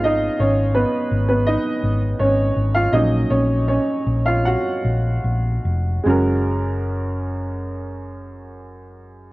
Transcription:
<<
  \new Staff \with { instrumentName = "Upright piano" } { \time 4/4 \key fis \major \tempo 4 = 77 <dis' dis''>8 <cis' cis''>8 <b b'>8. <b b'>16 <dis' dis''>4 <cis' cis''>8. <eis' eis''>16 | <dis' dis''>8 <cis' cis''>8 <cis' cis''>8. <eis' eis''>16 <fis' fis''>4. r8 | <gis cis' fis' ais'>1 | }
  \new Staff \with { instrumentName = "Upright piano" } { \time 4/4 \key fis \major <gis b dis'>4 r2. | <fis ais cis'>4. r2 r8 | fis,1 | }
  \new Staff \with { instrumentName = "Picked electric bass" } { \clef bass \time 4/4 \key fis \major gis,,8 gis,,8. r16 gis,,8. r16 gis,,8 gis,,8 gis,,8 | ais,,8 ais,,8. r16 ais,,8. r16 ais,,8 ais,,8 eis,,8 | fis,,1 | }
>>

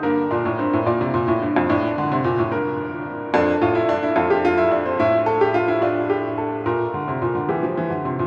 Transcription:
<<
  \new Staff \with { instrumentName = "Grand piano" } { \time 6/8 \key g \minor \tempo 4. = 72 << { bes'4. d''4.~ | d''4. bes'4. | a'4. a'4.~ | a'4. f'8 g'8 a'8 |
bes'4. g'4. | } \\ { bes8 d'8 c'8 bes4. | d'2. | d'8 f'16 e'16 d'16 e'16 f'16 g'16 f'16 e'16 d'16 c'16 | e'8 a'16 g'16 f'16 e'16 d'4. |
r2. | } >> }
  \new Staff \with { instrumentName = "Grand piano" } { \clef bass \time 6/8 \key g \minor g,8 bes,16 a,16 g,16 a,16 bes,16 c16 bes,16 a,16 g,16 f,16 | a,8 d16 c16 bes,16 a,16 g,4. | f,8 a,8 g,8 f,4. | a,2. |
bes,8 d16 c16 bes,16 d16 e16 f16 e16 d16 c16 bes,16 | }
>>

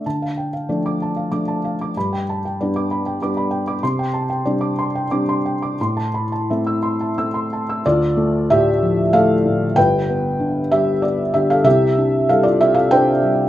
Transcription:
<<
  \new Staff \with { instrumentName = "Felt piano" } { \time 3/4 \key d \dorian \tempo 4 = 95 a''16 f''16 g''16 f''16 d''16 d'''16 a''16 f''16 d'''16 a''16 f''16 d'''16 | b''16 g''16 a''16 g''16 d''16 d'''16 b''16 g''16 d'''16 b''16 g''16 d'''16 | c'''16 g''16 a''16 g''16 d''16 d'''16 c'''16 g''16 d'''16 c'''16 g''16 d'''16 | c'''16 a''16 b''16 a''16 e''16 e'''16 c'''16 a''16 e'''16 c'''16 a''16 e'''16 |
<f' d''>4 <g' e''>4 <a' f''>4 | <b' g''>4. <g' e''>8 <g' d''>8 <g' e''>16 <a' f''>16 | <g' e''>4 <a' f''>16 <f' d''>16 <g' e''>16 <a' f''>16 <c'' g''>4 | }
  \new Staff \with { instrumentName = "Felt piano" } { \clef bass \time 3/4 \key d \dorian d4 <f a d'>4 <f a d'>4 | g,4 <g b d'>4 <g b d'>4 | c4 <g c' d'>4 <g c' d'>4 | a,4 <a c'>4 <a c'>4 |
d,8 a8 a,8 f8 a8 a,8 | <g,, g,>8 b8 d8 g8 b8 d8 | <c, c>8 d'8 g8 c'8 d'8 g8 | }
>>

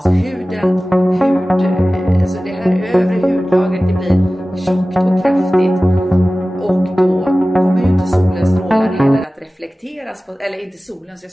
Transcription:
\new Staff \with { instrumentName = "Analog synth bass" } { \clef bass \time 4/4 \key fis \minor \tempo 4 = 104 fis,8 r8 fis8 fis8 cis'8 fis8 fis,8 fis,8 | r8 fis8 fis8 cis'8 fis8 fis,8 fis,8 r8 | fis8 fis8 cis'8 fis8 fis,8 fis,8 r8 fis8 | fis8 cis'8 fis8 fis,8 fis,8 fis,8 a8 cis8 | }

